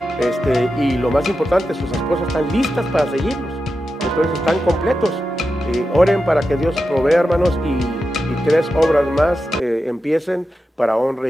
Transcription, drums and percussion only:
0.10 cross-stick
0.22 closed hi-hat
0.44 kick
0.55 closed hi-hat
0.90 kick, closed hi-hat
1.12 kick
1.25 cross-stick, closed hi-hat
1.45 kick
1.60 closed hi-hat
1.80 kick
1.94 kick, closed hi-hat
2.28 kick, closed hi-hat
2.50 kick, closed hi-hat
2.63 cross-stick, closed hi-hat
2.86 cross-stick
2.99 closed hi-hat
3.18 kick, closed hi-hat
3.31 closed hi-hat
3.66 kick, cross-stick, closed hi-hat
3.88 closed hi-hat
4.01 snare, closed hi-hat
4.24 mid tom
4.35 closed hi-hat
4.48 snare
4.69 kick, closed hi-hat
5.06 closed hi-hat
5.38 cross-stick, closed hi-hat
5.61 cross-stick
5.74 closed hi-hat
5.95 kick
6.07 closed hi-hat
6.42 kick, closed hi-hat
6.63 kick
6.77 cross-stick, closed hi-hat
6.97 kick
7.11 closed hi-hat
7.32 kick
7.45 kick, closed hi-hat
7.80 kick, closed hi-hat
8.02 kick
8.15 cross-stick, closed hi-hat
8.37 cross-stick
8.50 closed hi-hat
8.71 kick
8.82 closed hi-hat
9.18 kick, closed hi-hat
9.52 cross-stick, closed hi-hat

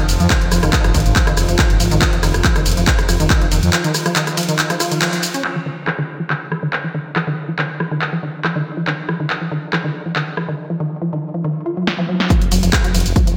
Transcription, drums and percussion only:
0.09 open hi-hat, ride, shaker
0.20 closed hi-hat, shaker
0.30 kick, clap, closed hi-hat, shaker
0.41 closed hi-hat
0.52 cross-stick, open hi-hat, ride, shaker
0.63 cross-stick, closed hi-hat, shaker
0.73 kick, clap, closed hi-hat, shaker
0.84 cross-stick, closed hi-hat, shaker
0.94 kick, open hi-hat, ride, shaker
1.00 closed hi-hat
1.06 closed hi-hat, shaker
1.16 kick, clap, closed hi-hat, shaker
1.27 cross-stick, closed hi-hat, shaker
1.37 cross-stick, open hi-hat, ride, shaker
1.49 closed hi-hat, shaker
1.59 kick, clap, open hi-hat, shaker
1.70 closed hi-hat
1.80 open hi-hat, ride, shaker
1.91 closed hi-hat, shaker
2.02 kick, clap, closed hi-hat, shaker
2.13 closed hi-hat
2.23 cross-stick, open hi-hat, ride, shaker
2.34 cross-stick, closed hi-hat, shaker
2.44 kick, clap, closed hi-hat, shaker
2.56 cross-stick, closed hi-hat, shaker
2.66 open hi-hat, ride, shaker
2.72 closed hi-hat
2.77 closed hi-hat, shaker
2.87 kick, clap, closed hi-hat, shaker
2.99 cross-stick, closed hi-hat, shaker
3.09 cross-stick, open hi-hat, ride, shaker
3.20 closed hi-hat, shaker
3.30 kick, clap, closed hi-hat, shaker
3.42 closed hi-hat
3.52 open hi-hat, ride, shaker
3.63 closed hi-hat, shaker
3.73 clap, closed hi-hat, shaker
3.84 closed hi-hat, shaker
3.95 cross-stick, open hi-hat, ride, shaker
4.06 cross-stick, closed hi-hat, shaker
4.16 clap, closed hi-hat, shaker
4.27 cross-stick, closed hi-hat, shaker
4.37 open hi-hat, ride, shaker
4.43 closed hi-hat
4.49 closed hi-hat, shaker
4.59 clap, closed hi-hat, shaker
4.70 cross-stick, closed hi-hat, shaker
4.80 cross-stick, open hi-hat, ride, shaker
4.92 closed hi-hat, shaker
5.02 clap, open hi-hat, shaker
5.13 closed hi-hat, shaker
5.23 open hi-hat, ride, shaker
5.34 closed hi-hat, shaker
5.44 clap, crash
5.87 cross-stick, clap
6.30 clap
6.52 cross-stick
6.73 clap
7.16 cross-stick, clap
7.59 clap
7.80 cross-stick
8.02 clap
8.44 cross-stick, clap
8.87 clap
9.09 cross-stick
9.30 clap
9.73 cross-stick, clap
10.16 clap
10.37 cross-stick
11.87 snare
12.20 snare
12.30 kick, closed hi-hat, shaker
12.42 closed hi-hat
12.52 open hi-hat, ride, shaker
12.63 closed hi-hat, shaker
12.73 kick, cross-stick, clap, closed hi-hat, shaker
12.84 closed hi-hat, shaker
12.95 open hi-hat, ride, shaker
13.00 closed hi-hat
13.06 closed hi-hat, shaker
13.16 kick, closed hi-hat, shaker
13.27 closed hi-hat, shaker

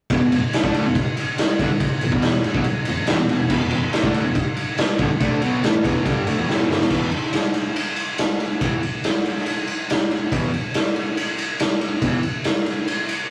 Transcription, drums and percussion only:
0.10 kick, ride
0.32 ride
0.53 snare, ride
0.64 kick
0.74 ride
0.95 kick, ride
1.17 ride
1.38 snare, ride
1.59 kick, ride
1.80 kick, ride
2.01 ride
2.12 kick
2.22 snare, ride
2.44 ride
2.54 kick
2.64 ride
2.85 ride
3.07 snare, ride
3.29 ride
3.50 kick, crash
3.71 ride
3.93 snare, ride
4.04 kick
4.14 ride
4.35 kick, ride
4.57 ride
4.78 snare, ride
4.99 kick, ride
5.20 kick, ride
5.42 ride
5.64 snare, ride
5.85 kick, ride
6.06 kick, ride
6.27 ride
6.50 snare
6.71 snare
6.81 snare
6.90 kick, crash
7.12 ride
7.23 snare
7.33 snare, ride
7.54 ride
7.76 ride
7.96 ride
8.18 snare, ride
8.40 ride
8.61 kick, ride
8.83 ride
9.04 snare, ride
9.26 ride
9.37 snare
9.46 ride
9.67 ride
9.90 snare, ride
10.11 ride
10.32 kick, ride
10.54 ride
10.74 snare, ride
10.96 ride
11.17 ride
11.38 ride
11.59 snare, ride
11.81 ride
12.02 kick, ride
12.23 ride
12.44 snare, ride
12.66 ride
12.87 ride
13.09 ride

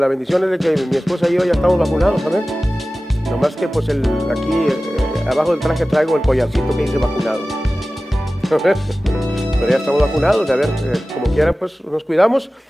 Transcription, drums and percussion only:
0.29 snare
0.60 snare
0.76 snare
0.91 snare
1.07 snare
1.23 snare
1.38 snare
1.53 kick, closed hi-hat
1.69 closed hi-hat
1.85 closed hi-hat
2.00 kick, closed hi-hat
2.17 snare
2.32 closed hi-hat
2.48 closed hi-hat
2.63 kick, closed hi-hat
2.80 closed hi-hat
2.94 closed hi-hat
3.10 kick, closed hi-hat
3.25 closed hi-hat
3.42 snare
3.58 closed hi-hat
3.73 closed hi-hat
3.89 closed hi-hat
4.04 kick, closed hi-hat
4.20 closed hi-hat
4.36 closed hi-hat
4.52 closed hi-hat
4.68 snare
4.83 closed hi-hat
4.98 kick, closed hi-hat
5.15 snare, closed hi-hat
5.31 closed hi-hat
5.46 closed hi-hat
5.62 closed hi-hat
5.76 closed hi-hat
5.93 snare
6.08 closed hi-hat
6.24 kick, open hi-hat
6.40 closed hi-hat
6.55 kick, closed hi-hat
6.71 closed hi-hat
6.87 closed hi-hat
7.02 kick, closed hi-hat
7.19 snare
7.34 closed hi-hat
7.50 closed hi-hat
7.65 kick, snare, closed hi-hat
7.82 closed hi-hat
7.97 closed hi-hat
8.12 kick, closed hi-hat
8.27 closed hi-hat
8.44 snare
8.59 closed hi-hat
8.75 open hi-hat
8.91 closed hi-hat
9.06 kick, closed hi-hat
9.22 closed hi-hat
9.38 closed hi-hat
9.53 kick, closed hi-hat
9.70 snare
9.84 closed hi-hat
10.00 kick, open hi-hat
10.17 closed hi-hat
10.32 closed hi-hat
10.47 closed hi-hat
10.63 closed hi-hat
10.77 closed hi-hat
10.94 snare
11.09 closed hi-hat
11.25 kick, open hi-hat
11.41 closed hi-hat

